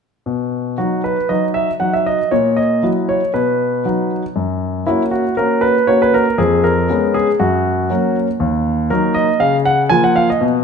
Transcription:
0.26 B2
0.78 F#3 D#4 F#4
1.04 B4
1.29 F#3 D#4 F#4 D#5
1.54 E5
1.80 F#3 D#4 F#4 F#5
1.93 E5
2.06 D#5
2.31 A#2 C#5
2.56 D#5
2.83 F#3 E4 F#4
3.09 C#5
3.34 B2 B4
3.85 F#3 D#4 F#4
4.36 F#2
4.87 A#3 C#4 E4 F#4
5.11 F#4
5.37 A#3 C#4 F#4 A#4
5.61 B4
5.87 A#3 C#4 F#4 C#5
6.02 B4
6.14 A#4
6.38 F2 G#4
6.64 A#4
6.90 G#3 B3 C#4
7.14 G#4
7.40 F#2 F#4
7.90 F#3 A#3 C#4
8.40 D#2
8.90 F#3 A#3 D#4 A#4
9.14 D#5
9.40 C#3 F5
9.65 F#5
9.89 F3 A#3 F4 G#5
10.04 F#5
10.16 F5
10.30 D#5
10.41 B2

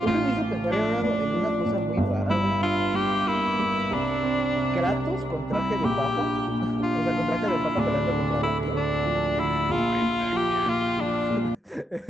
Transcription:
0.06 A1 A2 F4
0.38 A2
0.70 F3 D4
1.02 A2 D4
1.34 F3
1.66 A2
1.97 G1 G2
2.30 G3 E4
2.62 D4 F4
2.94 G3 G4
3.26 A#3 E4
3.59 G3
3.91 C2 C3 D4
4.23 C4
4.55 C3
4.87 C2 C3
5.20 C3
5.52 G3 E4
5.84 A#1 A#2 G4
6.16 D4
6.48 A#2
6.80 D4 F4
7.12 F3
7.45 D4 E4
7.77 D1 D2 D4
8.10 D3
8.42 A3 E4
8.74 D3 D4
9.06 F3
9.38 D3 E4
9.69 A#1 A#2 F4
10.02 A#2
10.33 F3 G4
10.66 A#2 F4
10.98 F3 D4
11.30 A#2

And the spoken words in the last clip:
Eso me hizo pensar en una, en una cosa muy rara, güey. Kratos con traje de papa. o sea, con traje de papa peleando contra vampiros. Oye, eso sería genial.